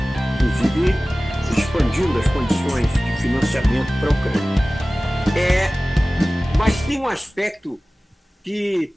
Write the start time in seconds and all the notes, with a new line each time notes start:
Already playing: C2 C3 G3 C4 E4 G4 C5 A5
0.15 C2 C3 G3 C4 E4 G4 C5 G5, ride
0.39 C2 C4 E4 G4 C5, kick, ride
0.61 C2 C4 E4 G4 C5 E5, snare, ride
0.83 D1 D3 A3 F4 G5, kick, ride
0.88 D2 A2
1.07 D1 D2 A2 D3 A3 F4 F5, ride
1.31 D1 D3 A3 F4 F5, ride
1.46 snare
1.52 D5
1.56 D1, snare, ride
1.77 F1 C3 F3 A3 C4 F4 D5, kick, ride
1.81 F2
2.00 F1 F2 C3 F3 A3 C4 F4 C5, ride
2.25 F1 F3 A3 C4 F4, kick, ride
2.47 F2 F3 A3 C4 F4 A#4, snare, ride
2.70 F1 F3 A3 C4 F4, ride
2.84 kick, snare
2.93 A#1 A#2 F3 A#3 D4 F4 A#4 A#5, kick, ride
3.18 A#1 A#3 D4 F4 A#4, ride
3.42 A#1, snare, ride
3.63 C2 C3 G3 C4 E4 G4 C5 A5, kick, ride
3.86 C2 C3 G3 C4 E4 G4 C5 G5, ride
4.09 C2 C4 E4 G4 C5, kick, ride
4.32 G2 C4 E4 G4 C5, snare, ride
4.37 E5
4.56 D1 D2 A2 D3 A3 F4 G5, kick, ride
4.69 snare
4.79 D1 D2 A2 D3 A3 F4 F5, ride
5.03 D1 D3 A3 F4, ride
5.26 G1 A5, snare, ride
5.49 F1 F2 C3 F3 A3 C4 F4 A5, kick, ride
5.72 F1 F2 C3 F3 A3 C4 F4, ride
5.96 F1 F3 A3 C4 F4, kick, ride
6.18 F2 F3 A3 C4 F4, snare, ride
6.41 E1 F3 A3 C4 F4, ride
6.55 kick, snare
6.65 D1 D2 A2 D3 A3 F4 D6, snare, floor tom, crash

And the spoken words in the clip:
inclusive expandindo as condições de financiamento para a Ucrânia. É, mas tem um aspecto que